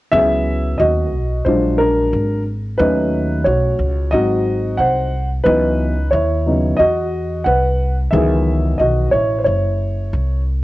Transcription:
0.11 0.76 C#2 loud
0.11 1.09 F#3 soft
0.11 1.09 B3 soft
0.11 1.09 C#4 medium
0.11 1.08 E4 medium
0.11 0.76 G#4 medium
0.11 0.81 E5 loud
0.78 1.13 D#2 medium
0.78 1.42 F#4 medium
0.78 1.47 D#5 medium
1.13 1.44 B1 medium
1.45 2.09 A#1 medium
1.45 2.42 F#3 medium
1.45 2.42 G#3 soft
1.45 1.79 D4 medium
1.45 1.77 F4 medium
1.45 1.80 C5 medium
1.78 2.42 D4 soft
1.78 2.41 A#4 medium
2.13 2.76 G#1 medium
2.78 3.43 D#2 loud
2.78 3.75 F#3 medium
2.78 3.75 A3 soft
2.78 3.75 C#4 medium
2.78 3.42 D#4 medium
2.78 3.47 B4 medium
3.44 3.78 B1 medium
3.44 4.09 F#4 medium
3.44 4.14 C#5 medium
3.79 4.11 C#2 medium
4.11 4.76 G#1 medium
4.11 5.08 F#3 soft
4.11 5.09 C4 soft
4.11 5.09 D#4 medium
4.11 4.76 F#4 medium
4.11 4.80 D#5 medium
4.77 5.42 C2 medium
4.77 5.28 C5 medium
4.77 5.27 F#5 medium
5.44 6.09 C#2 loud
5.44 5.92 E3 medium
5.44 5.92 F#3 soft
5.44 5.92 B3 medium
5.44 6.09 D#4 medium
5.44 6.13 B4 medium
6.11 6.76 D#2 medium
6.11 6.76 E4 medium
6.11 6.80 C#5 medium
6.46 6.76 C#3 soft
6.46 6.76 F#3 soft
6.46 6.76 B3 soft
6.46 6.76 D#4 medium
6.77 7.42 E2 medium
6.77 7.42 F#4 medium
6.77 7.47 D#5 medium
7.44 8.09 C2 medium
7.44 7.95 B4 medium
7.44 7.94 F#5 medium
8.11 8.76 C#2 loud
8.11 9.09 D#3 medium
8.11 9.08 E3 medium
8.11 9.09 F#3 soft
8.11 9.09 B3 medium
8.11 8.76 G#4 medium
8.11 8.80 E5 medium
8.78 9.11 B1 medium
8.78 9.11 F#4 medium
8.78 9.09 D#5 medium
9.11 9.44 A1 medium
9.11 9.39 E4 medium
9.11 9.40 C#5 medium
9.38 9.45 C5 medium
9.44 10.09 F#1 medium
9.44 10.42 E4 medium
9.44 10.41 C#5 medium
10.13 10.63 C2 medium

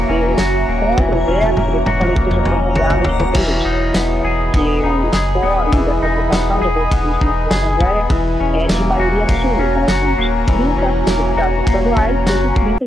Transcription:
0.00 0.98 E3 medium
0.00 0.68 A#3 medium
0.00 0.38 F#4 medium
0.00 3.31 F#4 medium
0.00 3.31 C#5 medium
0.00 0.95 E5 medium
0.00 3.31 A#5 medium
0.09 0.35 E1 loud
0.09 1.27 C#4 medium
0.38 0.64 F#1 loud
0.38 1.86 F#4 medium
0.38 snare loud
0.38 ride medium
0.38 tambourine medium
0.68 0.94 D#1 medium
0.68 1.57 A#3 medium
0.98 1.24 E1 loud
0.98 3.35 E3 medium
0.98 3.33 D#5 medium
0.98 kick loud
0.98 high tom medium
1.12 high tom medium
1.28 1.54 E1 loud
1.28 2.46 C#4 medium
1.42 high tom medium
1.57 1.83 E1 loud
1.57 2.16 A#3 medium
1.57 mid tom medium
1.86 2.13 E1 medium
1.86 2.75 F#4 medium
1.86 mid tom medium
2.01 mid tom medium
2.16 2.43 E1 loud
2.16 3.05 A#3 medium
2.16 kick medium
2.31 mid tom medium
2.45 2.78 E1 loud
2.45 3.42 C#4 medium
2.45 mid tom medium
2.75 3.02 F#1 loud
2.75 3.42 F#4 medium
2.75 floor tom medium
2.90 floor tom medium
3.04 3.32 D#1 medium
3.04 3.41 A#3 medium
3.04 floor tom loud
3.20 floor tom loud
3.34 3.61 E1 loud
3.34 5.72 E3 medium
3.34 8.06 G#4 medium
3.34 8.06 D#5 medium
3.34 12.78 G#5 medium
3.34 8.06 B5 medium
3.34 kick loud
3.34 crash loud
3.65 3.91 E1 loud
3.65 4.83 D#4 medium
3.94 4.21 E1 loud
3.94 4.53 B3 medium
3.94 snare loud
3.94 ride medium
3.94 tambourine medium
4.24 4.50 E1 loud
4.24 5.12 G#4 medium
4.54 4.80 E1 loud
4.54 5.42 B3 medium
4.54 kick medium
4.54 ride medium
4.83 5.09 E1 loud
4.83 6.01 D#4 medium
5.13 5.39 F#1 loud
5.13 6.60 G#4 medium
5.13 snare loud
5.13 ride medium
5.13 tambourine medium
5.43 5.69 D#1 loud
5.43 6.31 B3 medium
5.72 5.99 E1 loud
5.72 8.10 E3 medium
5.72 kick loud
5.72 ride medium
6.02 6.28 E1 loud
6.02 7.20 D#4 medium
6.32 6.58 E1 loud
6.32 6.90 B3 medium
6.32 snare loud
6.32 ride medium
6.32 tambourine medium
6.61 6.88 E1 loud
6.61 7.50 G#4 medium
6.91 7.18 E1 loud
6.91 7.80 B3 medium
6.91 kick medium
6.91 ride medium
7.21 7.47 E1 loud
7.21 8.16 D#4 medium
7.21 kick medium
7.51 7.77 F#1 loud
7.51 8.16 G#4 medium
7.51 snare loud
7.51 ride medium
7.51 tambourine medium
7.80 8.07 D#1 loud
7.80 8.17 B3 medium
7.80 kick loud
8.10 8.36 E1 loud
8.10 10.48 E3 medium
8.10 12.78 F#4 medium
8.10 12.78 C#5 medium
8.10 12.78 A#5 medium
8.10 kick loud
8.10 ride medium
8.40 8.66 E1 loud
8.40 9.58 C#4 medium
8.69 8.96 E1 loud
8.69 9.28 A#3 medium
8.69 snare loud
8.69 ride medium
8.69 tambourine medium
8.98 9.25 E1 loud
8.98 9.88 F#4 medium
9.29 9.55 E1 loud
9.29 10.17 A#3 medium
9.29 kick medium
9.29 ride medium
9.58 9.85 E1 loud
9.58 10.77 C#4 medium
9.88 10.15 F#1 loud
9.88 11.36 F#4 medium
9.88 snare loud
9.88 ride medium
9.88 tambourine medium
10.18 10.44 D#1 medium
10.18 11.07 A#3 medium
10.48 10.74 E1 loud
10.48 12.78 E3 loud
10.48 kick loud
10.48 ride medium
10.76 11.03 E1 loud
10.76 11.95 C#4 medium
11.06 11.33 E1 loud
11.06 11.66 A#3 medium
11.06 snare loud
11.06 ride medium
11.06 tambourine medium
11.35 11.62 E1 loud
11.35 12.26 F#4 medium
11.67 11.93 E1 loud
11.67 12.55 A#3 medium
11.67 kick medium
11.67 ride medium
11.97 12.28 E1 loud
11.97 12.78 C#4 medium
11.97 kick medium
12.26 12.52 F#1 medium
12.26 12.78 F#4 medium
12.26 snare loud
12.26 ride medium
12.26 tambourine medium
12.56 12.78 D#1 loud
12.56 12.78 A#3 medium
12.56 kick loud

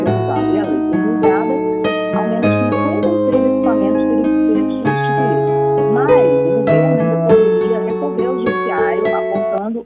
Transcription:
0.05 2.38 A2 medium
0.05 1.83 F#4 medium
0.36 0.63 D#4 soft
0.64 2.38 D#4 soft
0.93 2.12 F#3 medium
1.23 2.42 A4 medium
1.84 2.41 D#5 medium
2.13 2.42 F#3 soft
2.42 4.85 G#2 medium
2.42 3.62 D#4 soft
2.42 3.94 G#4 soft
2.42 2.71 D#5 medium
2.72 3.01 C#5 medium
3.03 3.32 C5 medium
3.32 4.53 C4 medium
3.32 4.86 C5 medium
3.63 4.23 D#4 soft
3.94 4.87 G#4 soft
4.24 4.82 D#4 soft
4.55 4.81 C4 soft
4.85 6.68 C#3 medium
4.85 6.67 G#4 medium
5.17 5.46 E4 soft
5.47 6.38 E4 soft
5.77 7.30 C#4 medium
6.08 7.29 B4 medium
6.67 6.99 D#3 medium
6.67 7.28 E5 medium
7.00 7.29 E3 soft
7.29 9.58 F#3 medium
7.29 8.76 A4 medium
7.61 7.88 F#4 soft
7.90 8.17 F#4 soft
8.19 9.34 F#4 medium
8.46 9.05 C#5 medium
8.78 9.58 A4 soft
9.05 9.58 E5 medium
9.35 9.58 F#4 soft

